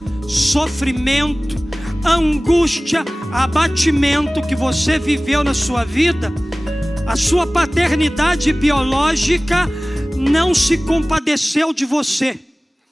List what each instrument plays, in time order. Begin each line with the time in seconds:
0.06 analog synth bass A#1, kalimba G#3, kick, cabasa
0.22 kalimba G#4, open hi-hat, cabasa
0.37 kalimba C#4, mid tom, cabasa
0.52 analog synth bass C#2, kalimba F#3, kick, open hi-hat, cabasa
0.66 kalimba G#3, snare, cabasa
0.82 kalimba F#3, open hi-hat, cabasa
0.96 analog synth bass F#1, kalimba G#3, kick, cabasa
1.12 kalimba D#4, mid tom, open hi-hat, cabasa
1.27 kalimba A#3, cabasa
1.42 kalimba D#4, cabasa
1.56 kalimba G#3, kick, cabasa
1.72 kalimba F#3, snare, open hi-hat, cabasa
1.87 kalimba G#3, mid tom, cabasa
2.02 kalimba F#3, open hi-hat, cabasa
2.16 analog synth bass F#1, kalimba G#3, cabasa
2.32 kalimba D#4, open hi-hat, cabasa
2.46 analog synth bass G#1, kalimba G#3, electric slide guitar G#4, kick, mid tom, cabasa
2.62 kalimba G#4, open hi-hat, cabasa
2.76 kalimba C#4, darbuka ka, cabasa
2.92 kalimba F#3, open hi-hat, cabasa
3.06 kalimba G#3, electric slide guitar F#4, snare, cabasa
3.22 kalimba F#3, mid tom, open hi-hat, darbuka ka, darbuka tek, cabasa
3.36 analog synth bass D#2, kalimba G#3, cabasa
3.52 kalimba D#4, open hi-hat, darbuka ka, cabasa
3.66 kalimba B3, electric slide guitar F#4, cabasa
3.82 kalimba D#4, cabasa
3.96 kalimba G#3, kick, mid tom, darbuka ka, cabasa
4.12 kalimba F#3, kick, snare, open hi-hat, cabasa
4.26 kalimba G#3, electric slide guitar D#5, cabasa
4.43 kalimba F#3, open hi-hat, darbuka tek, cabasa
4.57 kalimba G#3, darbuka ka, cabasa
4.72 kalimba D#4, mid tom, open hi-hat, darbuka tek, darbuka dum, cabasa
4.86 kalimba G#3, electric slide guitar G#4, kick, cabasa
5.02 kalimba G#4, open hi-hat, cabasa
5.16 kalimba C#4, darbuka ka, cabasa
5.32 analog synth bass B1, kalimba F#3, open hi-hat, cabasa
5.46 kalimba G#3, electric slide guitar F#4, snare, mid tom, cabasa
5.62 kalimba F#3, open hi-hat, darbuka ka, darbuka tek, cabasa
5.76 analog synth bass D#2, kalimba G#3, kick, cabasa
5.92 kalimba D#4, open hi-hat, darbuka ka, cabasa
6.05 kalimba B3, electric slide guitar F#4, cabasa
6.22 kalimba D#4, mid tom, open hi-hat, cabasa
6.36 analog synth bass G#1, kalimba G#3, kick, darbuka ka, cabasa
6.52 kalimba F#3, snare, open hi-hat, cabasa
6.67 kalimba G#3, electric slide guitar C#5, darbuka tek, cabasa
6.82 kalimba F#3, open hi-hat, darbuka dum, cabasa
6.96 kalimba G#3, mid tom, darbuka tek, cabasa
7.12 kalimba D#4, open hi-hat, darbuka ka, cabasa
7.27 analog synth bass B1, kalimba G#3, electric slide guitar G#4, kick, cabasa
7.42 kalimba G#4, open hi-hat, cabasa
7.56 kalimba C#4, darbuka ka, cabasa
7.72 analog synth bass D#2, kalimba F#3, mid tom, open hi-hat, cabasa
7.87 kalimba G#3, electric slide guitar B4, snare, cabasa
8.02 kalimba F#3, open hi-hat, darbuka ka, darbuka tek, cabasa
8.16 analog synth bass F#1, kalimba G#3, cabasa
8.32 kalimba D#4, open hi-hat, darbuka ka, cabasa
8.46 kalimba B3, electric slide guitar F#4, mid tom, cabasa
8.62 kalimba D#4, cabasa
8.76 kalimba G#3, electric slide guitar G#4, kick, darbuka ka, cabasa
8.92 kalimba F#3, kick, snare, open hi-hat, cabasa
9.06 kalimba G#3, cabasa
9.22 kalimba F#3, mid tom, open hi-hat, darbuka tek, cabasa
9.36 kalimba G#3, darbuka ka, cabasa
9.52 kalimba D#4, open hi-hat, darbuka tek, darbuka dum, cabasa
9.66 analog synth bass A#1, kalimba G#3, electric slide guitar G#4, kick, cabasa
9.82 kalimba G#4, open hi-hat, cabasa
9.96 kalimba C#4, mid tom, darbuka ka, cabasa
10.12 analog synth bass C#2, kalimba F#3, kick, open hi-hat, cabasa
10.26 kalimba G#3, electric slide guitar F#4, snare, cabasa
10.42 kalimba F#3, open hi-hat, darbuka ka, darbuka tek, cabasa
10.56 analog synth bass F#1, kalimba G#3, kick, cabasa
10.72 kalimba D#4, mid tom, open hi-hat, darbuka ka, cabasa
10.86 kalimba A#3, electric slide guitar F#4, cabasa
11.02 kalimba D#4, open hi-hat, cabasa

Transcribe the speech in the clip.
sofrimento, angústia, abatimento que você viveu na sua vida, a sua paternidade biológica não se compadeceu de você,